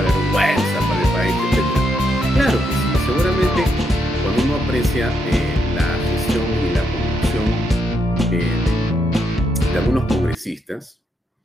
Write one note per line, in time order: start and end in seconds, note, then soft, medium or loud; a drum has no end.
0.00 0.11 A1 medium
0.07 0.39 G1 medium
0.07 0.30 G2 loud
0.07 0.32 G2 medium
0.07 0.32 D3 medium
0.07 0.31 D3 loud
0.07 0.32 G3 medium
0.07 0.32 G3 loud
0.07 1.03 B3 medium
0.07 0.32 B3 loud
0.07 1.03 D4 medium
0.07 0.31 D4 medium
0.07 1.03 G4 medium
0.07 0.30 G4 medium
0.07 0.47 G4 medium
0.07 0.52 B4 medium
0.07 0.47 B4 medium
0.07 1.03 D5 medium
0.07 0.47 D5 medium
0.07 kick loud
0.07 open hi-hat medium
0.07 shaker medium
0.21 snare soft
0.31 0.55 G2 medium
0.31 0.55 D3 medium
0.31 0.56 G3 medium
0.31 0.55 G3 soft
0.31 0.56 B3 soft
0.31 0.56 D4 soft
0.31 0.56 G4 medium
0.31 open hi-hat medium
0.31 shaker medium
0.46 shaker soft
0.56 0.79 G2 medium
0.56 0.72 G2 medium
0.56 0.80 D3 medium
0.56 1.03 G3 medium
0.56 0.80 G3 medium
0.56 1.04 B3 medium
0.56 1.04 D4 medium
0.56 0.94 G4 medium
0.56 1.04 G4 medium
0.56 0.94 B4 medium
0.56 1.03 B4 medium
0.56 0.94 D5 medium
0.56 snare loud
0.56 open hi-hat medium
0.56 shaker medium
0.80 0.95 A1 medium
0.80 1.03 G2 medium
0.80 1.03 D3 medium
0.80 1.03 G3 medium
0.80 open hi-hat medium
0.80 shaker medium
1.03 1.35 A#1 medium
1.03 1.51 A#2 medium
1.03 1.26 A#2 medium
1.03 1.51 F3 medium
1.03 1.27 F3 medium
1.03 1.74 A#3 medium
1.03 1.51 A#3 medium
1.03 1.27 A#3 medium
1.03 1.73 C4 medium
1.03 1.52 C4 medium
1.03 1.74 F4 medium
1.03 1.42 F4 medium
1.03 1.52 F4 medium
1.03 1.39 A#4 medium
1.03 1.42 A#4 medium
1.03 1.73 C5 medium
1.03 1.42 C5 medium
1.03 kick loud
1.03 open hi-hat medium
1.03 shaker medium
1.27 1.50 A#2 medium
1.27 1.50 F3 medium
1.27 1.51 A#3 medium
1.27 snare soft
1.27 open hi-hat medium
1.27 shaker medium
1.39 1.74 C5 medium
1.39 shaker soft
1.51 1.67 D2 medium
1.51 1.74 A#2 medium
1.51 1.74 F3 medium
1.51 1.76 F3 medium
1.51 1.74 A#3 loud
1.51 1.76 A#3 medium
1.51 1.75 C4 medium
1.51 1.75 F4 medium
1.51 1.76 F4 medium
1.51 1.75 A#4 medium
1.51 1.74 C5 medium
1.51 kick medium
1.51 snare loud
1.51 open hi-hat medium
1.51 shaker medium
1.65 snare soft
1.74 1.91 C2 medium
1.74 1.98 C3 loud
1.74 2.48 C3 medium
1.74 2.47 E3 medium
1.74 2.93 G3 medium
1.74 1.98 G3 loud
1.74 2.47 G3 medium
1.74 2.92 C4 medium
1.74 2.47 C4 medium
1.74 1.99 C4 loud
1.74 2.32 E4 medium
1.74 2.93 E4 medium
1.74 2.47 E4 medium
1.74 2.32 G4 medium
1.74 2.92 C5 medium
1.74 2.32 C5 medium
1.74 1.97 C5 medium
1.74 kick loud
1.74 open hi-hat medium
1.74 shaker medium
1.99 2.14 C2 medium
1.99 2.22 C3 loud
1.99 2.23 G3 medium
1.99 2.24 C4 medium
1.99 2.23 C5 loud
1.99 open hi-hat medium
1.99 shaker medium
2.21 2.38 C2 medium
2.21 2.45 C3 medium
2.21 2.46 G3 medium
2.21 2.47 C4 medium
2.21 2.44 E5 loud
2.21 open hi-hat medium
2.21 shaker medium
2.36 kick medium
2.36 shaker soft
2.46 2.62 C2 medium
2.46 2.69 C3 medium
2.46 2.95 E3 medium
2.46 2.69 G3 medium
2.46 2.95 G3 medium
2.46 2.70 C4 medium
2.46 2.96 C4 medium
2.46 2.85 E4 medium
2.46 2.85 G4 medium
2.46 2.85 C5 medium
2.46 2.95 E5 medium
2.46 snare loud
2.46 open hi-hat medium
2.46 shaker medium
2.50 2.96 E4 medium
2.70 2.86 C#2 medium
2.70 2.93 C3 medium
2.70 2.93 G3 medium
2.70 2.93 C4 medium
2.70 open hi-hat medium
2.70 shaker loud
2.84 shaker soft
2.94 3.10 D1 loud
2.94 3.16 D2 medium
2.94 3.17 A2 medium
2.94 3.41 D3 medium
2.94 3.17 D3 medium
2.94 3.88 A3 medium
2.94 3.42 A3 medium
2.94 3.88 D4 medium
2.94 3.42 D4 medium
2.94 3.88 F4 medium
2.94 3.32 F4 medium
2.94 3.43 F4 medium
2.94 3.32 A4 medium
2.94 3.88 D5 medium
2.94 3.32 D5 medium
2.94 3.62 D5 medium
2.94 kick loud
2.94 shaker medium
3.17 3.34 D1 medium
3.17 3.40 D2 medium
3.17 3.41 A2 medium
3.17 3.41 D3 medium
3.17 kick medium
3.17 shaker loud
3.31 shaker soft
3.41 3.57 D1 medium
3.41 3.64 D2 medium
3.41 3.64 A2 medium
3.41 3.66 D3 medium
3.41 3.65 D3 medium
3.41 3.66 A3 medium
3.41 3.65 D4 medium
3.41 3.80 F4 medium
3.41 3.63 F4 medium
3.41 3.80 A4 medium
3.41 3.80 D5 medium
3.41 kick medium
3.41 shaker medium
3.55 snare medium
3.65 3.81 D1 medium
3.65 3.87 D2 medium
3.65 3.88 A2 medium
3.65 3.88 D3 medium
3.65 3.88 A3 soft
3.65 3.89 D4 medium
3.65 3.89 F4 medium
3.65 kick loud
3.65 shaker loud
3.78 snare medium
3.78 shaker soft
3.89 4.06 D1 medium
3.89 4.35 D2 medium
3.89 4.35 A2 medium
3.89 4.13 D3 medium
3.89 4.14 D3 medium
3.89 4.13 A3 medium
3.89 4.13 D4 medium
3.89 4.12 F4 loud
3.89 4.11 F4 medium
3.89 kick loud
3.89 closed hi-hat medium
4.12 4.30 D1 medium
4.12 4.36 D3 medium
4.12 4.37 A3 medium
4.12 4.35 A3 medium
4.12 4.36 D4 medium
4.12 4.37 F4 medium
4.12 snare soft
4.35 4.54 D1 medium
4.35 5.09 D2 medium
4.35 4.82 A2 medium
4.35 5.08 D3 medium
4.35 4.62 D3 medium
4.35 5.08 A3 medium
4.35 4.61 A3 medium
4.35 5.09 D4 medium
4.35 4.60 F4 medium
4.35 5.07 F4 medium
4.35 snare loud
4.35 closed hi-hat medium
4.60 4.78 D1 medium
4.60 4.84 D3 medium
4.60 4.85 A3 medium
4.60 4.86 F4 medium
4.84 5.18 D1 medium
4.84 5.08 A2 medium
4.84 5.07 D3 medium
4.84 5.07 A3 medium
4.84 5.06 F4 medium
4.84 kick loud
4.84 closed hi-hat medium
5.07 5.57 D2 medium
5.07 5.29 A2 medium
5.07 5.30 D3 medium
5.07 5.31 A3 medium
5.07 5.30 A3 soft
5.07 5.30 D4 medium
5.07 5.33 F4 medium
5.07 5.31 F4 medium
5.07 snare soft
5.31 5.49 D1 medium
5.31 5.78 A2 medium
5.31 5.55 D3 medium
5.31 5.56 D3 medium
5.31 5.55 A3 medium
5.31 5.54 D4 medium
5.31 5.53 F4 medium
5.31 5.55 F4 medium
5.31 kick medium
5.31 snare medium
5.31 closed hi-hat medium
5.45 snare soft
5.55 5.73 D1 medium
5.55 5.79 D3 medium
5.55 5.77 A3 soft
5.55 5.79 A3 medium
5.55 5.78 D4 medium
5.55 5.78 F4 medium
5.55 5.80 F4 medium
5.55 kick medium
5.77 5.97 D1 medium
5.77 6.25 D2 medium
5.77 6.26 A2 medium
5.77 6.02 D3 medium
5.77 6.03 D3 medium
5.77 6.03 A3 medium
5.77 6.01 A3 medium
5.77 6.03 D4 medium
5.77 6.01 F4 loud
5.77 6.00 F4 medium
5.77 kick loud
5.77 closed hi-hat medium
6.02 6.20 D1 medium
6.02 6.26 D3 medium
6.02 6.27 A3 medium
6.02 6.26 A3 soft
6.02 6.27 D4 medium
6.02 6.28 F4 medium
6.02 6.27 F4 medium
6.02 snare soft
6.26 6.44 D1 medium
6.26 6.74 D2 medium
6.26 6.73 A2 medium
6.26 6.99 D3 medium
6.26 6.52 D3 medium
6.26 6.99 A3 medium
6.26 6.50 A3 medium
6.26 6.99 D4 medium
6.26 6.49 F4 medium
6.26 6.97 F4 medium
6.26 snare loud
6.26 closed hi-hat medium
6.50 6.68 D1 medium
6.50 6.74 D3 medium
6.50 6.75 A3 medium
6.50 6.75 F4 medium
6.74 6.92 D1 medium
6.74 6.98 A2 medium
6.74 6.98 D3 medium
6.74 6.97 A3 medium
6.74 6.96 F4 medium
6.74 kick loud
6.74 closed hi-hat medium
6.97 7.15 D1 medium
6.97 7.47 D2 medium
6.97 7.20 A2 medium
6.97 7.21 D3 medium
6.97 7.22 A3 medium
6.97 7.23 D4 soft
6.97 7.23 F4 medium
7.22 7.39 D1 medium
7.22 7.68 A2 medium
7.22 7.46 D3 medium
7.22 7.47 D3 medium
7.22 7.45 A3 medium
7.22 7.47 A3 medium
7.22 7.46 D4 medium
7.22 7.44 F4 medium
7.22 7.45 F4 medium
7.22 kick medium
7.22 snare medium
7.22 closed hi-hat medium
7.35 snare soft
7.45 7.63 A1 medium
7.45 7.69 D3 medium
7.45 7.69 A3 medium
7.45 7.70 D4 medium
7.45 7.68 F4 medium
7.45 7.70 F4 medium
7.45 kick medium
7.49 7.70 A3 soft
7.69 7.92 A#1 medium
7.69 7.94 A#2 medium
7.69 7.91 A#2 medium
7.69 7.94 D3 medium
7.69 7.92 F3 medium
7.69 8.65 A#3 medium
7.69 7.94 A#3 medium
7.69 7.93 A#3 medium
7.69 8.65 D4 medium
7.69 7.94 D4 medium
7.69 8.65 F4 medium
7.69 7.93 F4 medium
7.69 8.65 D5 medium
7.69 kick loud
7.69 closed hi-hat medium
7.92 8.15 A#1 medium
7.92 8.15 A#2 medium
7.92 8.15 F3 medium
7.92 8.18 A#3 soft
7.92 8.18 D4 soft
7.92 8.18 F4 medium
8.17 8.39 A#1 medium
8.17 8.39 A#2 medium
8.17 8.66 D3 medium
8.17 8.39 F3 medium
8.17 8.66 A#3 medium
8.17 8.67 D4 medium
8.17 8.67 F4 medium
8.17 snare loud
8.17 closed hi-hat medium
8.41 8.63 A#1 medium
8.41 8.64 A#2 medium
8.41 8.64 F3 medium
8.41 8.65 A#3 loud
8.65 8.88 A1 medium
8.65 8.87 A2 medium
8.65 8.90 A2 medium
8.65 8.87 E3 medium
8.65 8.90 E3 medium
8.65 8.89 A3 medium
8.65 9.60 A3 medium
8.65 8.90 A3 medium
8.65 9.61 C#4 medium
8.65 8.90 C#4 medium
8.65 9.61 E4 medium
8.65 8.88 E4 medium
8.65 9.61 C#5 medium
8.65 kick medium
8.65 closed hi-hat medium
8.89 9.11 E2 medium
8.89 9.11 A2 medium
8.89 9.11 E3 medium
8.89 9.38 C#4 medium
8.89 9.38 E4 medium
8.93 9.39 A3 soft
9.13 9.35 A1 medium
9.13 9.35 A2 medium
9.13 9.36 E3 medium
9.13 9.36 A3 medium
9.13 snare loud
9.13 closed hi-hat medium
9.37 9.59 C#2 medium
9.37 9.59 A2 medium
9.37 9.59 E3 medium
9.37 9.63 C#4 soft
9.37 9.62 E4 medium
9.37 kick medium
9.41 9.63 A3 soft
9.60 9.83 D1 medium
9.60 9.84 D2 medium
9.60 9.84 A2 medium
9.60 9.84 D3 medium
9.60 9.87 D3 medium
9.60 10.35 A3 medium
9.60 9.87 A3 medium
9.60 10.35 D4 medium
9.60 10.35 F4 medium
9.60 10.35 D5 medium
9.60 kick loud
9.60 closed hi-hat medium
9.65 9.87 D4 medium
9.65 9.86 F4 medium
9.85 10.07 D1 medium
9.85 10.07 D2 medium
9.85 10.07 A2 medium
9.85 10.10 D4 soft
9.85 10.10 F4 medium
9.85 kick medium
9.89 10.10 A3 soft
10.09 10.31 D1 medium
10.09 10.31 D2 medium
10.09 10.31 A2 medium
10.09 10.35 D3 medium
10.09 10.35 A3 medium
10.09 10.35 D4 medium
10.09 10.35 F4 medium
10.09 snare loud
10.09 closed hi-hat medium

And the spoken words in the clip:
vergüenza para el país, etc. Claro que sí, seguramente cuando uno aprecia eh, la gestión y la conducción em, de algunos congresistas,